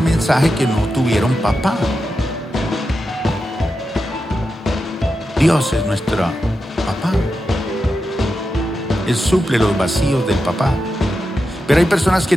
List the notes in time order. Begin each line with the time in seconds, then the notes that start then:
0.07 A1 A2 E3 A4, kick, snare
0.25 snare
0.33 snare
0.42 A1 A2 E3 F#3 A3 C#4 E4, snare, hi-hat pedal
0.59 A2 F#3 F#5, snare
0.69 snare
0.77 E2 A2 E3 E5, kick, snare
0.95 F#2, snare
1.04 snare
1.12 E2 A2 E3 F#3 A3 C#4 E4, snare, hi-hat pedal
1.30 A2 F#3 C#4 E4 B4, snare
1.39 snare
1.48 E1 E2 B2 C#5, kick, snare
1.65 muted upright bass stroke, snare
1.74 snare
1.82 B1 E2 C#3 D3 G#3 B3 E4, snare, hi-hat pedal
2.01 E2 C#3 B3 E4 D5, muted upright bass stroke, snare
2.19 D2 E2 B2, kick, snare
2.37 B1
2.53 G#1 E2 C#3 D3 G#3 B3 E4, snare, hi-hat pedal
2.71 E2 C#3 B3 E4, snare
2.89 A1 A2, kick, snare, crash
3.06 E2 F#5, snare
3.25 G2 E3 A3 C#4 E4 A5, kick, snare, hi-hat pedal
3.41 C#4 E4 F#5, muted upright bass stroke, snare
3.52 snare
3.59 E2 E5, kick, snare
3.77 C#5, muted upright bass stroke, snare
3.87 snare
3.95 C#2 E3 A3 C#4 E4 E5, kick, snare, hi-hat pedal
4.12 D2 C#4 E4 A5, snare
4.30 A1 A2, kick, snare
4.48 muted upright bass stroke, snare
4.66 E2 E3 A3 C#4 E4, kick, snare, hi-hat pedal
4.83 C#4 E4, muted upright bass stroke, snare
5.01 E2 E5, kick, snare
5.19 muted upright bass stroke, snare
5.28 snare
5.36 G2 E3 A3 C#4 E4, kick, snare, hi-hat pedal
5.54 C#4 E4 C5, muted upright bass stroke, snare
5.72 D2 D3 D5, kick, snare
5.90 A2 A4, snare
6.07 B2 D3 A3 D4 E4 F#4, kick, snare, hi-hat pedal
6.25 D4 F#4, muted upright bass stroke, snare
6.43 A2, kick, snare
6.60 muted upright bass stroke, snare
6.69 snare
6.78 F#2 D3 A3 D4 F#4, kick, snare, hi-hat pedal
6.95 G2 D4 F#4, snare
7.12 A1 A2 A4 C#5, kick, snare
7.29 A4 C#5, muted upright bass stroke, snare
7.48 E2 E3 A3 C#4 A4 C#5, kick, snare, hi-hat pedal
7.52 E4
7.66 C#4 E4 G4 B4, muted upright bass stroke, snare
7.76 snare
7.83 E2 G4 B4, kick, snare
8.00 G4 B4, muted upright bass stroke, snare
8.10 snare
8.18 G2 E3 A3 C#4 E4 A4, kick, snare, hi-hat pedal
8.35 C#4 E4 A4, muted upright bass stroke, snare
8.53 A1 A2 E3 E4 A4, kick, snare
8.72 E2 A2 E3 A4, snare
8.90 G2 A2 E3 F#3 A3 C#4 E4, kick, snare, hi-hat pedal
9.07 A2 F#3 C#4 E4, muted upright bass stroke, snare
9.17 snare
9.24 E2 A2 E3, kick, snare
9.43 A2 E3, muted upright bass stroke, snare
9.52 snare
9.59 C#2 A2 E3 F#3 A3 C#4 E4 E5, kick, snare, hi-hat pedal
9.78 D2 A2 F#3 C#4 E4, snare
9.95 A1 A2 E3 C#5, kick, snare
10.13 A2 E3 B4, muted upright bass stroke, snare
10.31 E2 A2 E3 F#3 A3 C#4 E4 A4, kick, snare, hi-hat pedal
10.48 A2 F#3 C#4 E4 B4, muted upright bass stroke, snare
10.58 snare
10.66 E2 A2 E3 A4, kick, snare
10.84 A2 E3, muted upright bass stroke, snare
10.92 snare
11.01 G2 A2 E3 F#3 A3 C#4 E4, kick, snare, hi-hat pedal
11.19 A2 F#3 C#4 E4, snare
11.36 E1 E2 B2, kick, snare
11.54 B1 E2 B2, snare
11.72 D2 E2 C#3 D3 G#3 B3 E4, kick, snare, hi-hat pedal
11.90 E2 C#3 B3 E4, muted upright bass stroke, snare
12.07 B1 E2 B2, kick, snare
12.25 E2 B2, muted upright bass stroke, snare